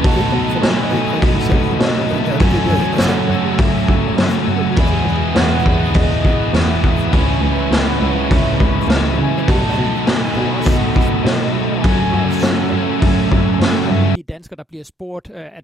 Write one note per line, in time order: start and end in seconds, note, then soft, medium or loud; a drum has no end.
0.02 0.30 B2 medium
0.02 0.92 B2 medium
0.02 2.41 F#3 medium
0.02 2.39 D#4 medium
0.02 4.72 A4 medium
0.02 2.37 D#5 medium
0.02 0.64 A5 loud
0.02 2.38 B5 medium
0.02 kick loud
0.02 open hi-hat soft
0.07 0.92 D#3 medium
0.07 0.95 A3 medium
0.07 0.93 B3 loud
0.07 0.93 F#4 loud
0.33 0.59 B2 medium
0.62 0.89 B2 medium
0.62 1.24 G#5 loud
0.62 snare loud
0.62 open hi-hat medium
0.92 1.18 B2 medium
0.92 1.81 D#3 medium
0.92 1.81 A3 medium
0.92 1.80 B3 medium
0.92 1.87 F#4 medium
0.97 1.82 B2 medium
1.22 1.74 B2 medium
1.22 1.83 F#5 medium
1.22 kick loud
1.22 open hi-hat soft
1.52 kick medium
1.80 2.32 B2 medium
1.80 2.40 B2 medium
1.80 2.40 D#3 medium
1.80 2.12 D#5 medium
1.80 snare loud
1.80 open hi-hat soft
1.85 2.41 A3 medium
1.85 2.41 B3 medium
1.85 2.42 F#4 medium
2.10 2.43 E5 medium
2.39 3.27 F#2 medium
2.39 2.66 F#2 medium
2.39 3.27 C#3 medium
2.39 3.31 F#3 medium
2.39 3.28 A3 medium
2.39 3.28 C#4 medium
2.39 3.28 F#4 loud
2.39 4.74 G#5 medium
2.39 3.03 G#5 loud
2.39 4.73 E6 medium
2.39 kick loud
2.39 open hi-hat medium
2.69 2.95 F#2 medium
2.98 3.24 F#2 medium
2.98 3.62 F#5 medium
2.98 snare loud
2.98 open hi-hat medium
3.29 3.55 F#2 medium
3.29 4.17 F#2 medium
3.29 4.17 C#3 medium
3.29 4.17 F#3 medium
3.29 4.16 A3 medium
3.29 4.16 C#4 medium
3.29 4.16 F#4 medium
3.58 3.85 F#2 medium
3.58 4.21 E5 medium
3.58 kick loud
3.58 open hi-hat medium
3.88 4.14 F#2 medium
3.88 kick medium
4.18 4.43 F#2 medium
4.18 4.75 F#2 medium
4.18 4.76 C#3 medium
4.18 4.76 F#3 medium
4.18 4.76 A3 medium
4.18 4.77 C#4 medium
4.18 4.77 F#4 medium
4.18 snare loud
4.18 open hi-hat soft
4.47 4.73 F#2 medium
4.47 4.80 F#5 medium
4.76 5.63 E2 medium
4.76 5.02 E2 medium
4.76 5.64 B2 loud
4.76 5.65 E3 medium
4.76 5.65 G#3 medium
4.76 5.64 B3 medium
4.76 5.63 E4 loud
4.76 7.10 G#4 medium
4.76 7.10 F#5 medium
4.76 5.38 G#5 loud
4.76 7.11 D#6 medium
4.76 kick loud
4.76 open hi-hat soft
5.06 5.31 E2 medium
5.35 5.61 E2 medium
5.35 5.96 F#5 loud
5.35 snare loud
5.35 open hi-hat medium
5.64 5.91 E2 medium
5.64 6.53 B2 medium
5.64 6.52 E3 medium
5.64 6.52 G#3 medium
5.64 6.56 B3 medium
5.64 6.51 E4 medium
5.64 kick medium
5.68 6.53 E2 medium
5.94 6.46 E2 medium
5.94 6.55 D#5 medium
5.94 kick loud
5.94 open hi-hat medium
6.25 kick medium
6.53 7.05 E2 medium
6.53 7.11 E2 medium
6.53 7.10 B2 medium
6.53 7.11 E3 medium
6.53 7.11 G#3 medium
6.53 7.13 B3 medium
6.53 6.83 E5 medium
6.53 snare loud
6.53 open hi-hat soft
6.58 7.13 E4 medium
6.84 7.14 E5 medium
6.84 kick medium
7.11 7.38 C#2 medium
7.11 7.98 C#3 medium
7.11 7.99 E3 medium
7.11 7.99 G#3 medium
7.11 7.99 C#4 loud
7.11 7.99 E4 medium
7.11 9.45 B4 medium
7.11 9.45 E5 medium
7.11 7.75 G#5 loud
7.11 9.46 C#6 medium
7.11 kick loud
7.11 open hi-hat soft
7.42 7.67 C#2 medium
7.71 7.97 C#2 medium
7.71 8.34 F#5 medium
7.71 snare loud
7.71 open hi-hat medium
8.01 8.27 C#2 medium
8.01 8.88 C#3 medium
8.01 8.88 E3 medium
8.01 8.88 G#3 medium
8.01 8.88 C#4 medium
8.01 8.87 E4 medium
8.31 8.57 C#2 medium
8.31 8.93 E5 medium
8.31 kick loud
8.31 open hi-hat soft
8.60 8.86 C#2 medium
8.60 kick medium
8.88 9.14 C#2 medium
8.88 9.46 C#3 medium
8.88 9.47 E3 medium
8.88 9.47 G#3 medium
8.88 9.48 C#4 medium
8.88 snare loud
8.88 open hi-hat medium
8.93 9.48 E4 medium
9.18 9.44 C#3 medium
9.18 9.50 G#5 medium
9.47 10.34 B2 medium
9.47 9.74 B2 medium
9.47 10.39 F#3 medium
9.47 10.38 A3 loud
9.47 10.36 D#4 loud
9.47 14.15 A4 medium
9.47 11.82 D#5 medium
9.47 10.08 A5 loud
9.47 11.82 B5 medium
9.47 kick loud
9.47 open hi-hat medium
9.52 10.36 F#4 medium
9.78 10.04 B2 medium
10.06 10.33 B2 medium
10.06 10.67 G#5 loud
10.06 snare loud
10.06 open hi-hat medium
10.37 10.63 B2 medium
10.37 11.24 B2 medium
10.37 11.26 F#3 medium
10.37 11.24 A3 medium
10.37 11.23 D#4 medium
10.37 11.29 F#4 medium
10.65 11.17 B2 medium
10.65 11.25 F#5 medium
10.65 kick loud
10.65 open hi-hat soft
10.96 kick medium
11.23 11.82 B2 medium
11.23 11.76 B2 medium
11.23 11.86 F#3 medium
11.23 11.53 D#5 medium
11.23 snare loud
11.23 open hi-hat soft
11.27 11.83 A3 medium
11.27 11.84 D#4 medium
11.27 11.87 F#4 medium
11.52 11.81 E5 medium
11.80 12.41 G#5 loud
11.84 12.71 F#2 medium
11.84 12.10 F#2 medium
11.84 12.71 C#3 medium
11.84 12.74 F#3 medium
11.84 12.72 A3 medium
11.84 12.73 C#4 medium
11.84 12.72 F#4 medium
11.84 14.15 G#5 medium
11.84 14.15 E6 medium
11.84 kick loud
11.84 open hi-hat medium
12.13 12.39 F#2 medium
12.40 12.68 F#2 medium
12.40 12.98 F#5 medium
12.40 snare loud
12.40 open hi-hat medium
12.72 12.98 F#2 medium
12.72 13.60 F#3 medium
12.72 13.60 A3 medium
12.72 13.64 C#4 medium
12.72 13.59 F#4 medium
12.76 13.60 F#2 medium
12.76 13.60 C#3 medium
12.99 13.28 F#2 medium
12.99 13.58 E5 medium
12.99 kick loud
12.99 open hi-hat medium
13.32 13.57 F#2 medium
13.32 kick medium
13.60 13.86 F#2 medium
13.60 14.15 F#2 medium
13.60 14.15 C#3 medium
13.60 14.15 F#3 medium
13.60 14.15 A3 medium
13.60 snare loud
13.60 open hi-hat medium
13.64 14.15 C#4 medium
13.64 14.15 F#4 medium
13.88 14.15 G2 medium
13.88 14.15 E5 medium